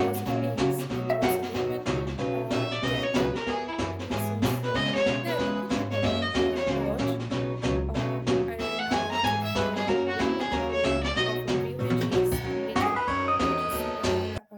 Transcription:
Already playing: G#2 F#5
0.14 snare
0.25 A#2 C#3 F#3 A#3 C#4 F#4, brush sweep, kick, snare
0.57 C#3 F#3 A#3 C#4 F#4, kick, snare, hi-hat pedal
0.78 snare
0.89 B2 F#3 B3 D#4 F#4, brush sweep, kick, snare
1.10 E5
1.21 F#2 B2 F#3 B3 D#4 F#4 F#5, kick, snare, hi-hat pedal
1.42 snare
1.54 D#2 B2 F#3 B3 D#4 F#4, brush sweep, kick, snare
1.73 muted upright bass stroke
1.86 C#2 B2 F#3 B3 D#4 F#4, kick, snare, hi-hat pedal
2.06 snare
2.18 B1 B2 C#3 F#3 B3 D#4 B4, brush sweep, kick, snare
2.50 A#1 B2 C#3 F#3 B3 D#4 B4 E5, kick, snare, hi-hat pedal
2.71 D5, snare
2.82 B1 B2 C#3 F#3 B3 D#4 B4 D#5, brush sweep, kick, snare
3.03 C#5
3.14 C#2 B2 C#3 F#3 B3 D#4 B4, kick, snare, hi-hat pedal
3.35 A#4, snare
3.46 E2 E3 B3 E4 G#4, brush sweep, kick, snare
3.66 E4, muted upright bass stroke
3.78 F#2 E3 B3 E4 G#4, kick, snare, hi-hat pedal
3.99 snare
4.10 G#2 E3 B3 E4 G#4, brush sweep, kick, snare
4.42 B2 E3 B3 E4 G#4, kick, snare, hi-hat pedal
4.63 B4, snare
4.74 C#3 G#3 B3 E4 G#4 D#5, brush sweep, kick, snare
4.85 snare
4.94 C#5, muted upright bass stroke, snare
5.06 B2 C#3 G#3 B3 E4 G#4, kick, snare, hi-hat pedal
5.27 B4, snare
5.38 E2 C#3 G#3 B3 E4 G#4, brush sweep, kick, snare
5.69 G#2 C#3 G#3 B3 E4 G#4, kick, snare, hi-hat pedal
5.91 C#5, snare
6.02 F#2 C#3 E3 A#3 C#4 F#4 E5, brush sweep, kick, snare
6.22 D#5
6.34 E2 C#3 E3 A#3 C#4 F#4, kick, snare, hi-hat pedal
6.55 C#5, snare
6.66 C#2 C#3 E3 A#3 C#4 F#4, brush sweep, kick, snare
6.98 A#1 C#3 E3 A#3 C#4 F#4, kick, snare, hi-hat pedal
7.19 snare
7.30 B1 B2 C#3 F#3 B3 D#4 B4, brush sweep, kick, snare
7.62 C#2 B2 C#3 F#3 B3 D#4 B4, kick, snare, hi-hat pedal
7.94 B1 B2 C#3 F#3 B3 D#4 B4, brush sweep, kick, snare
8.27 D#2 B2 C#3 F#3 B3 D#4 B4, kick, snare, hi-hat pedal
8.59 E2 E3 B3 E4 G#4 E5, brush sweep, kick, snare
8.79 F#5
8.90 F#2 E3 B3 E4 G#4 G#5, kick, snare, hi-hat pedal
9.11 A#5, snare
9.23 G#2 E3 B3 E4 G#4 G#5, brush sweep, kick, snare
9.43 E5
9.55 G2 E3 B3 E4 G#4 B4, kick, snare, hi-hat pedal
9.75 G#4, snare
9.86 F#2 C#3 F#3 A#3 C#4 F#4 A#4, brush sweep, kick, snare
10.08 F#4
10.19 E2 C#3 F#3 A#3 C#4 E4 F#4, kick, snare, hi-hat pedal
10.40 G#4, snare
10.51 D#2 C#3 F#3 A#3 C#4 F#4 A#4, brush sweep, kick, snare
10.71 C#5
10.83 C#2 C#3 F#3 A#3 C#4 F#4 E5, kick, snare, hi-hat pedal
11.03 D5, snare
11.15 B1 B2 F#3 B3 D#4 F#4 D#5, brush sweep, kick, snare
11.47 F#1 B2 F#3 B3 D#4 F#4, kick, snare, hi-hat pedal
11.79 A#1 B2 F#3 B3 D#4 F#4
11.90 high tom
12.01 high tom
12.11 B1 B2 F#3 B3 D#4 F#4, snare, hi-hat pedal
12.32 kick, crash
12.43 D#2 D#3 F#3 C#4 D#4 A#4, kick
12.75 G2 D#3 F#3 C#4 D#4 G#4 A#4, kick, snare, hi-hat pedal, ride
12.95 B4, muted upright bass stroke, ride
13.07 F#2 D#3 F#3 C#4 D#4 A#4 C#5, kick, ride
13.28 D#5, ride
13.39 E2 D#3 F#3 C#4 D#4 A#4, kick, snare, hi-hat pedal, ride
13.60 ride
13.71 D#2 D#3 F#3 B3 D#4 A4, kick, ride
14.03 F#2 D#3 F#3 B3 D#4 A4, kick, snare, hi-hat pedal, ride
14.24 ride

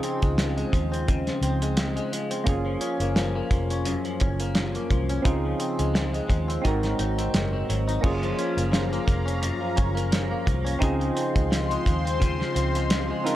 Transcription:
Already playing: C#3 F3 C4 D#4 F4 G#4
0.03 C4, closed hi-hat
0.22 C#2 G#3, kick, closed hi-hat
0.38 F3, snare, closed hi-hat
0.57 G#3, closed hi-hat
0.73 D#2 F3, kick, closed hi-hat
0.92 C4, closed hi-hat
1.08 C#3, kick, closed hi-hat
1.27 F3, snare, closed hi-hat
1.41 C#2 C4, closed hi-hat
1.62 G#3, closed hi-hat
1.77 F3, snare, closed hi-hat
1.96 G#3, closed hi-hat
2.13 F3, closed hi-hat
2.31 C4, closed hi-hat
2.44 F#1 A#3 C#4 F4, kick, closed hi-hat
2.49 G#4
2.66 F3
2.81 C#4, closed hi-hat
3.00 F#1 A#3, closed hi-hat
3.16 F3, snare, closed hi-hat
3.35 A#3
3.51 F1 F3, kick, closed hi-hat
3.70 C#4, closed hi-hat
3.85 F#2, closed hi-hat
4.05 F3, closed hi-hat
4.20 F#1 C#4, kick, closed hi-hat
4.40 A#3, closed hi-hat
4.55 F3, snare, closed hi-hat
4.75 A#3, closed hi-hat
4.90 C2 F3, kick, closed hi-hat
5.09 C#4, closed hi-hat
5.22 C#2 C#3 C4 D#4 F4, kick, closed hi-hat
5.27 G#4
5.45 F3
5.60 C4, closed hi-hat
5.79 C#2 G#3, closed hi-hat
5.94 F3, snare, closed hi-hat
6.13 G#3, closed hi-hat
6.28 D#2 F3, kick, closed hi-hat
6.48 C4, closed hi-hat
6.62 G#1 G#2 C4 D#4 F#4, kick, closed hi-hat
6.67 A#4
6.83 F#3, snare, closed hi-hat
6.99 G#1 D#4, closed hi-hat
7.18 C4, closed hi-hat
7.34 F#1 F#3, snare, closed hi-hat
7.53 C4
7.69 G#1 F#3, closed hi-hat
7.88 D#4, closed hi-hat
8.01 F#1 A#3 C#4 F4 F5 A#5, kick, crash
8.06 G#4
8.23 F3, closed hi-hat
8.39 C#4, closed hi-hat
8.57 F#1 A#3, closed hi-hat
8.72 F3, snare, closed hi-hat
8.92 A#3, closed hi-hat
9.07 F1 F3, kick, closed hi-hat
9.26 C#4, closed hi-hat
9.42 F#2, closed hi-hat
9.61 F3
9.76 F#1 C#4, kick, closed hi-hat
9.95 A#3, closed hi-hat
10.12 F3, snare, closed hi-hat
10.31 A#3
10.46 C2 F3, kick, closed hi-hat
10.65 C#4, closed hi-hat
10.79 C#2 C#3 C4 D#4 F4 C5 C6, kick, closed hi-hat
10.83 G#4
11.00 F3, closed hi-hat
11.15 C4, closed hi-hat
11.35 C#2 G#3, kick, closed hi-hat
11.51 F3, snare, closed hi-hat
11.70 G#3, closed hi-hat
11.86 D#2 F3, kick, closed hi-hat
12.05 C4, closed hi-hat
12.20 C#3, kick, closed hi-hat
12.40 F3, snare
12.55 C#2 C4, closed hi-hat
12.75 G#3, closed hi-hat
12.90 snare, closed hi-hat
13.11 G#3
13.24 F3 C4 D#4 F4 A#4, closed hi-hat

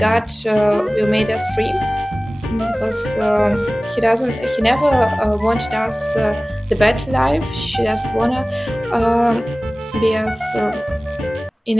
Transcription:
Already playing: F#2 D4 F#4 A4
0.09 short guiro
0.24 D2, long guiro
0.55 D4 F#4 A4, high conga, short guiro
0.71 F#4, short guiro
0.86 D2 C5, long guiro
1.02 C5, high conga
1.17 F#2 D4 F#4 C5 D5, high conga, short guiro
1.34 F#5, short guiro
1.49 G1 G5, long guiro
1.81 D4 G4 A#4, high conga, short guiro
1.96 short guiro
2.11 G1, low conga, long guiro
2.27 high conga
2.42 A#1 D4 G4 A#4, high conga, low conga, short guiro
2.59 F5, short guiro
2.74 G1 C5, long guiro
2.91 A#4
3.05 D4 G4 A#4 C5, high conga, short guiro
3.21 F5, short guiro
3.36 G1 C5, long guiro
3.52 A#4, high conga
3.67 A#1 D4 G4 A#4 C5, high conga, short guiro
3.82 D5, short guiro
3.98 D2, long guiro
4.28 D4 F#4 A4, high conga, short guiro
4.43 C5, short guiro
4.60 D2 D5, long guiro
4.75 C6, high conga
4.91 F#2 D4 F#4 A4 A5, high conga, low conga, short guiro
5.08 short guiro
5.24 D2, long guiro
5.40 C6
5.54 D4 F#4 C5 F#5, high conga, short guiro
5.70 F#5, short guiro
5.86 D2 D5, long guiro
6.00 D5
6.16 D2 D4 F#4 A4, high conga, short guiro
6.33 short guiro
6.49 G1, long guiro
6.78 D4 G4 A#4, high conga, short guiro
6.95 high conga, short guiro
7.10 G1, high conga, long guiro
7.27 low conga
7.41 A#1 D4 G4 A#4, low conga, short guiro
7.57 low conga, short guiro
7.72 G1 G5, high conga, low conga, long guiro
7.88 G5
8.04 D4 G4 A#4, high conga, short guiro
8.20 D5, high conga, short guiro
8.35 G1 D5, low conga, long guiro
8.51 D5, high conga
8.67 A#1 D4 G4 A#4 C5, high conga, short guiro
8.83 A#4, short guiro
8.98 D2 A4, high conga, low conga, long guiro
9.15 A4
9.30 D4 F#4 A4 C5, high conga, short guiro
9.47 high conga, short guiro
9.62 D2 A4, low conga, long guiro
9.76 A4, high conga
9.92 F#2 D4 F#4 A4 C5, high conga, low conga, short guiro
10.09 short guiro
10.24 D2 F#5, high conga, low conga, long guiro
10.40 F#5
10.56 D4 F#4 A4, high conga, short guiro
10.72 D5, short guiro
10.87 D2 D5, low conga, long guiro
11.03 D5, high conga
11.19 F#2 D4 F#4 A4 C5, high conga, low conga, short guiro
11.35 D5, short guiro

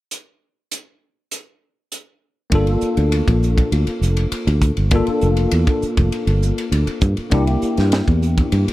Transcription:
0.11 closed hi-hat
0.71 closed hi-hat
1.31 closed hi-hat
1.92 closed hi-hat
2.50 G1 A#3 D4 F4, kick, ride
2.54 A4
2.67 ride
2.81 muted fingered electric bass stroke, hi-hat pedal
2.97 D2, ride
3.12 ride
3.28 A#1, kick, ride
3.43 hi-hat pedal
3.58 kick, ride
3.72 D2, ride
3.87 muted fingered electric bass stroke, ride
4.01 F1, hi-hat pedal
4.17 ride
4.32 muted fingered electric bass stroke, ride
4.47 D2, ride
4.62 kick, hi-hat pedal
4.77 G1, ride
4.91 A#3 D4 F4, kick, ride
4.95 A4
5.07 muted fingered electric bass stroke, ride
5.21 F1, hi-hat pedal
5.37 ride
5.51 E2, ride
5.67 kick, ride
5.82 muted fingered electric bass stroke, hi-hat pedal
5.97 F1, kick, ride
6.12 ride
6.27 G1, ride
6.42 hi-hat pedal
6.58 ride
6.72 D2, ride
6.87 muted fingered electric bass stroke, ride
7.01 G2, kick, hi-hat pedal
7.17 muted fingered electric bass stroke, ride
7.30 C2 A#3 D4 E4 G4, kick, ride
7.47 ride
7.62 muted fingered electric bass stroke, hi-hat pedal
7.77 G2, snare, ride
7.92 snare, ride
8.08 E2, kick, ride
8.22 hi-hat pedal
8.38 kick, ride
8.52 G2, ride
8.68 muted fingered electric bass stroke, ride

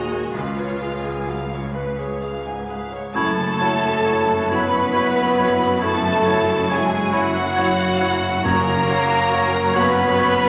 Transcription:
Already playing: D#2 A#2 D#3 F#3 G#3 F#4 G#4 A#4 D#5
0.10 G#3 G#5
0.32 C#2 C#3 F4 B4 F5
0.57 B4 C#5
0.80 G#3 G#4 F5
1.05 G#3 G#5
1.28 F#3 G#4 F5
1.52 G#3 C#5
1.74 B4
1.98 G#4 C#5
2.20 G#3 G#4 F5
2.44 G#2 G#5
2.67 G#4 B4 F5
2.92 G#3 C#5
3.14 F#1 F#2 A3 E4 F#4 A4 C#5 A5
3.39 C#3
3.58 F#3 E4 C#5
3.84 E4
4.04 F#3 E4 C#5
4.29 F#4
4.49 F#3 B3 E4 B4 C#5 E5 B5
4.74 C#6
4.93 F#3 E4 C#5 E5
5.18 F#4
5.37 F#3 E4 C#5
5.61 E4
5.81 F#2 A3 E4 A4 C#5 A5
6.05 C#3
6.25 F#3 E4 C#5
6.48 E4
6.69 F#3 G#3 E4 G#4 C#5 G#5
6.92 F#4
7.11 F#3 E4 F#4 C#5 E5 F#5
7.36 C#6
7.56 F#3 E4 C#5 E5
7.80 F#4
8.00 F#3 E4 C#5
8.24 E4
8.44 F#1 F#2 A#3 C#4 F#4 A#4 C#5 A#5
8.68 C#3
8.88 F#3 F#4 C#5
9.11 F#4
9.31 F#3 F#4 C#5
9.54 F#4
9.73 F#3 B3 F#4 B4 C#5 F#5 B5
9.97 C#6
10.17 F#3 F#4 C#5 F#5
10.41 F#4

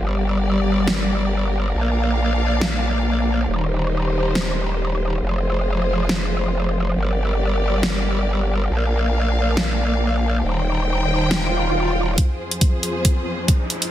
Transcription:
0.01 G1 G3 G4 A#4 D5
0.88 snare
1.74 A#1 A#3 D5 F5
2.61 snare
3.48 D#1 D#3 D#4 G4 C5
4.35 snare
5.22 F1 F3 F4 G#4 C5
6.09 snare
6.96 G1 G3 G4 A#4 D5
7.83 snare
8.70 A#1 A#3 D5 F5
9.57 snare
10.44 D#1 D#3 D#4 C5 G5
11.31 snare, swell
12.18 F2 F3 G#4 C5, kick, closed hi-hat, riser
12.51 closed hi-hat
12.61 kick, closed hi-hat
12.83 closed hi-hat
13.05 kick, closed hi-hat
13.48 kick, closed hi-hat
13.70 closed hi-hat
13.82 closed hi-hat

